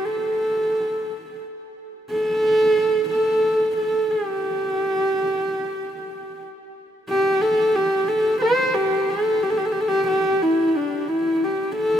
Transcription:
0, 0, Header, 1, 2, 480
1, 0, Start_track
1, 0, Tempo, 668151
1, 1247, Time_signature, 4, 2, 24, 8
1, 8614, End_track
2, 0, Start_track
2, 0, Title_t, "Horsehead fiddle"
2, 0, Program_c, 0, 110
2, 32, Note_on_c, 0, 69, 73
2, 999, Note_off_c, 0, 69, 0
2, 1511, Note_on_c, 0, 69, 104
2, 2190, Note_off_c, 0, 69, 0
2, 2222, Note_on_c, 0, 69, 86
2, 2665, Note_off_c, 0, 69, 0
2, 2710, Note_on_c, 0, 69, 82
2, 2950, Note_on_c, 0, 67, 81
2, 2961, Note_off_c, 0, 69, 0
2, 4620, Note_off_c, 0, 67, 0
2, 5099, Note_on_c, 0, 67, 99
2, 5327, Note_on_c, 0, 69, 96
2, 5338, Note_off_c, 0, 67, 0
2, 5570, Note_on_c, 0, 67, 93
2, 5581, Note_off_c, 0, 69, 0
2, 5803, Note_on_c, 0, 69, 93
2, 5814, Note_off_c, 0, 67, 0
2, 6043, Note_off_c, 0, 69, 0
2, 6047, Note_on_c, 0, 72, 94
2, 6280, Note_on_c, 0, 67, 89
2, 6291, Note_off_c, 0, 72, 0
2, 6536, Note_on_c, 0, 69, 87
2, 6547, Note_off_c, 0, 67, 0
2, 6777, Note_on_c, 0, 67, 83
2, 6787, Note_off_c, 0, 69, 0
2, 6825, Note_on_c, 0, 69, 82
2, 6835, Note_off_c, 0, 67, 0
2, 6879, Note_on_c, 0, 67, 82
2, 6889, Note_off_c, 0, 69, 0
2, 6937, Note_on_c, 0, 69, 78
2, 6948, Note_off_c, 0, 67, 0
2, 6984, Note_on_c, 0, 67, 77
2, 6995, Note_off_c, 0, 69, 0
2, 7045, Note_on_c, 0, 69, 77
2, 7056, Note_off_c, 0, 67, 0
2, 7101, Note_on_c, 0, 67, 101
2, 7112, Note_off_c, 0, 69, 0
2, 7235, Note_off_c, 0, 67, 0
2, 7239, Note_on_c, 0, 67, 92
2, 7484, Note_on_c, 0, 64, 84
2, 7495, Note_off_c, 0, 67, 0
2, 7731, Note_on_c, 0, 62, 78
2, 7742, Note_off_c, 0, 64, 0
2, 7959, Note_on_c, 0, 64, 87
2, 7970, Note_off_c, 0, 62, 0
2, 8219, Note_on_c, 0, 67, 78
2, 8229, Note_off_c, 0, 64, 0
2, 8443, Note_off_c, 0, 67, 0
2, 8447, Note_on_c, 0, 69, 91
2, 8614, Note_off_c, 0, 69, 0
2, 8614, End_track
0, 0, End_of_file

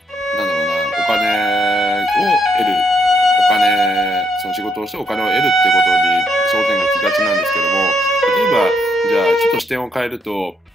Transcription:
0, 0, Header, 1, 2, 480
1, 0, Start_track
1, 0, Key_signature, 6, "major"
1, 0, Tempo, 823045
1, 75, Time_signature, 6, 3, 24, 8
1, 554, Tempo, 764331
1, 1994, Tempo, 837989
1, 2474, Tempo, 1060071
1, 2954, Tempo, 777202
1, 5703, End_track
2, 0, Start_track
2, 0, Title_t, "Violin"
2, 0, Program_c, 0, 40
2, 76, Note_on_c, 0, 73, 32
2, 531, Note_off_c, 0, 73, 0
2, 554, Note_on_c, 0, 77, 34
2, 798, Note_on_c, 0, 78, 33
2, 799, Note_off_c, 0, 77, 0
2, 1264, Note_on_c, 0, 80, 38
2, 1269, Note_off_c, 0, 78, 0
2, 1500, Note_on_c, 0, 78, 47
2, 1507, Note_off_c, 0, 80, 0
2, 2722, Note_off_c, 0, 78, 0
2, 2946, Note_on_c, 0, 78, 49
2, 3653, Note_off_c, 0, 78, 0
2, 3676, Note_on_c, 0, 73, 39
2, 4141, Note_on_c, 0, 75, 39
2, 4154, Note_off_c, 0, 73, 0
2, 4387, Note_off_c, 0, 75, 0
2, 4390, Note_on_c, 0, 73, 44
2, 4857, Note_on_c, 0, 71, 39
2, 4858, Note_off_c, 0, 73, 0
2, 5099, Note_on_c, 0, 70, 44
2, 5102, Note_off_c, 0, 71, 0
2, 5703, Note_off_c, 0, 70, 0
2, 5703, End_track
0, 0, End_of_file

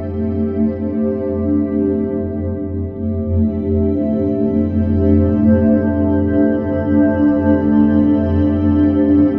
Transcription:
0, 0, Header, 1, 2, 480
1, 0, Start_track
1, 0, Key_signature, -1, "major"
1, 0, Tempo, 500000
1, 9008, End_track
2, 0, Start_track
2, 0, Title_t, "Ambient pad"
2, 0, Program_c, 0, 92
2, 0, Note_on_c, 0, 41, 59
2, 0, Note_on_c, 0, 57, 74
2, 0, Note_on_c, 0, 62, 71
2, 0, Note_on_c, 0, 67, 69
2, 0, Note_on_c, 0, 72, 76
2, 0, Note_on_c, 0, 76, 67
2, 1682, Note_off_c, 0, 41, 0
2, 1694, Note_on_c, 0, 41, 59
2, 1695, Note_off_c, 0, 62, 0
2, 1695, Note_off_c, 0, 72, 0
2, 1697, Note_off_c, 0, 76, 0
2, 1703, Note_off_c, 0, 57, 0
2, 1704, Note_off_c, 0, 67, 0
2, 1962, Note_on_c, 0, 57, 68
2, 2047, Note_on_c, 0, 67, 61
2, 2289, Note_on_c, 0, 76, 63
2, 2370, Note_on_c, 0, 62, 82
2, 2411, Note_on_c, 0, 72, 74
2, 8808, Note_off_c, 0, 76, 0
2, 9008, Note_off_c, 0, 41, 0
2, 9008, Note_off_c, 0, 57, 0
2, 9008, Note_off_c, 0, 62, 0
2, 9008, Note_off_c, 0, 67, 0
2, 9008, Note_off_c, 0, 72, 0
2, 9008, End_track
0, 0, End_of_file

